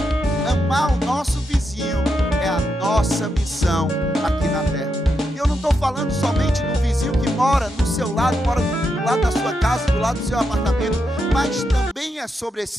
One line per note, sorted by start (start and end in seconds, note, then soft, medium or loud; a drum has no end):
0.00 0.22 G#1 medium
0.00 0.25 D#4 medium
0.11 kick medium
0.23 0.36 G#1 medium
0.23 0.89 D#3 medium
0.23 0.89 G#3 medium
0.23 0.90 C#4 medium
0.23 0.53 D4 medium
0.23 0.90 F#4 medium
0.23 0.90 G#4 medium
0.23 open hi-hat medium
0.37 muted upright bass stroke soft
0.37 snare soft
0.50 0.74 F2 medium
0.50 1.03 C#4 medium
0.50 closed hi-hat medium
0.76 closed hi-hat medium
0.89 1.13 F2 medium
0.89 kick medium
0.89 snare soft
1.02 snare loud
1.02 closed hi-hat medium
1.28 1.40 B1 medium
1.28 kick medium
1.28 open hi-hat medium
1.53 1.78 C#2 medium
1.53 kick loud
1.53 closed hi-hat medium
1.79 2.04 F3 medium
1.79 2.05 A#3 medium
1.79 2.08 C#4 medium
1.79 2.05 D#4 medium
1.79 2.05 G#4 medium
1.79 2.05 C#5 medium
1.79 closed hi-hat medium
1.93 2.30 C#2 medium
2.06 2.30 D#4 medium
2.06 snare loud
2.06 closed hi-hat medium
2.19 2.35 F3 medium
2.19 2.35 A#3 medium
2.19 2.36 D#4 medium
2.19 2.36 G#4 medium
2.19 2.36 B4 medium
2.19 kick medium
2.31 2.44 C#2 medium
2.31 2.60 D4 medium
2.31 kick medium
2.31 closed hi-hat medium
2.44 2.69 F3 medium
2.44 2.69 A#3 medium
2.44 2.70 D#4 medium
2.44 2.70 G#4 medium
2.44 2.70 B4 medium
2.44 muted upright bass stroke soft
2.58 2.82 A#2 medium
2.58 3.10 C#4 medium
2.58 closed hi-hat medium
2.83 3.33 F3 medium
2.83 3.33 A#3 medium
2.83 3.33 D#4 medium
2.83 3.34 G#4 medium
2.83 3.34 A#4 medium
2.83 closed hi-hat medium
2.97 3.22 A#2 medium
2.97 kick medium
3.11 snare loud
3.11 closed hi-hat medium
3.36 3.49 C#3 medium
3.36 kick medium
3.36 open hi-hat medium
3.50 snare soft
3.61 3.87 F#2 medium
3.61 4.11 D#3 medium
3.61 4.11 G#3 medium
3.61 4.12 C#4 medium
3.61 4.12 F#4 medium
3.61 4.12 A#4 loud
3.61 kick loud
3.61 closed hi-hat medium
3.89 4.17 C#4 medium
3.89 closed hi-hat medium
4.01 4.38 F#2 medium
4.15 4.40 D#4 medium
4.15 snare loud
4.15 closed hi-hat medium
4.28 kick medium
4.40 4.53 F#2 medium
4.40 5.06 D#3 medium
4.40 5.06 G#3 medium
4.40 5.07 C#4 medium
4.40 4.71 D4 medium
4.40 5.07 F#4 medium
4.40 5.07 G#4 medium
4.40 open hi-hat medium
4.53 muted upright bass stroke soft
4.66 4.91 D#3 medium
4.66 5.20 C#4 medium
4.66 closed hi-hat medium
4.93 closed hi-hat medium
5.06 5.30 D#3 medium
5.06 kick medium
5.06 snare soft
5.19 snare loud
5.19 closed hi-hat medium
5.45 5.57 F#3 medium
5.45 kick medium
5.45 open hi-hat medium
5.71 5.95 G2 loud
5.71 kick loud
5.71 closed hi-hat medium
5.96 6.21 D3 medium
5.96 6.21 G3 medium
5.96 6.22 C4 medium
5.96 6.26 C#4 medium
5.96 6.22 F4 medium
5.96 6.22 A#4 medium
5.96 closed hi-hat medium
6.09 6.46 G2 medium
6.23 6.50 D#4 medium
6.23 snare loud
6.23 closed hi-hat medium
6.35 6.52 D3 medium
6.35 6.52 G3 medium
6.35 6.52 C4 medium
6.35 6.53 F4 medium
6.35 6.53 A#4 medium
6.35 kick medium
6.35 snare soft
6.48 6.61 G2 medium
6.48 6.78 D4 medium
6.48 kick medium
6.48 closed hi-hat medium
6.62 6.75 D3 medium
6.62 6.75 G3 medium
6.62 6.75 C4 medium
6.62 6.76 F4 medium
6.62 6.76 A#4 medium
6.62 muted upright bass stroke soft
6.74 6.99 C2 medium
6.74 7.28 A#3 medium
6.74 closed hi-hat medium
7.00 7.50 E3 medium
7.00 7.51 A3 medium
7.00 7.51 D4 medium
7.00 7.51 G4 medium
7.00 7.51 C5 medium
7.00 closed hi-hat medium
7.14 7.39 A2 medium
7.14 kick medium
7.27 snare loud
7.27 closed hi-hat medium
7.53 7.65 E2 medium
7.53 kick medium
7.53 open hi-hat medium
7.66 snare soft
7.79 8.04 F2 loud
7.79 8.28 E3 medium
7.79 8.29 A3 medium
7.79 8.29 D4 medium
7.79 8.29 G4 medium
7.79 8.29 B4 medium
7.79 kick loud
7.79 closed hi-hat medium
8.05 closed hi-hat medium
8.18 8.55 F2 medium
8.18 8.34 D4 medium
8.18 snare soft
8.32 8.48 C4 medium
8.32 snare loud
8.32 closed hi-hat medium
8.45 8.60 C#4 medium
8.45 kick medium
8.45 snare soft
8.56 8.69 F2 medium
8.56 9.23 E3 medium
8.56 9.23 A3 medium
8.56 9.23 D4 medium
8.56 8.75 D4 medium
8.56 9.23 G4 medium
8.56 9.24 D5 medium
8.56 open hi-hat medium
8.70 8.87 E4 medium
8.70 muted upright bass stroke soft
8.83 9.08 D3 medium
8.83 8.99 F4 medium
8.83 closed hi-hat medium
8.98 9.11 G4 medium
9.10 9.25 A4 loud
9.10 closed hi-hat medium
9.22 9.47 D3 medium
9.22 9.39 F#4 medium
9.22 kick medium
9.36 9.53 G4 medium
9.36 snare loud
9.36 closed hi-hat medium
9.51 9.63 F4 medium
9.62 9.74 B1 medium
9.62 9.78 E4 medium
9.62 kick medium
9.62 open hi-hat medium
9.76 9.88 D4 medium
9.76 snare soft
9.88 10.12 A#1 loud
9.88 10.04 C#4 medium
9.88 kick loud
9.88 closed hi-hat medium
10.02 snare soft
10.13 10.38 G#3 medium
10.13 10.39 A#3 medium
10.13 10.39 C#4 medium
10.13 10.39 E4 medium
10.13 10.39 A#4 medium
10.13 snare soft
10.13 closed hi-hat medium
10.27 10.64 A#1 medium
10.41 snare loud
10.41 closed hi-hat medium
10.53 10.69 G#3 medium
10.53 10.70 A#3 medium
10.53 10.70 C#4 medium
10.53 10.67 C#4 medium
10.53 10.70 E4 medium
10.53 10.70 G#4 medium
10.53 kick medium
10.53 snare soft
10.65 10.78 A#1 medium
10.65 10.82 B3 medium
10.65 kick medium
10.65 closed hi-hat medium
10.78 10.91 G#3 medium
10.78 10.96 A3 medium
10.78 10.92 A#3 medium
10.78 10.92 C#4 medium
10.78 10.92 E4 medium
10.78 10.93 C#5 medium
10.78 muted upright bass stroke soft
10.78 snare soft
10.91 11.16 D#2 medium
10.91 11.08 A#3 medium
10.91 closed hi-hat medium
11.07 11.20 C#4 medium
11.18 11.67 G3 medium
11.18 11.68 B3 medium
11.18 11.68 C#4 medium
11.18 11.68 D#4 medium
11.18 11.34 F4 medium
11.18 11.68 A#4 medium
11.18 closed hi-hat medium
11.31 11.56 C#3 loud
11.31 11.48 A#4 medium
11.31 kick medium
11.31 snare soft
11.44 11.60 B4 loud
11.44 snare loud
11.44 closed hi-hat medium
11.59 11.74 A#4 medium
11.70 11.83 A#1 medium
11.70 11.89 G4 loud
11.70 kick medium
11.70 open hi-hat medium
11.87 11.91 F4 medium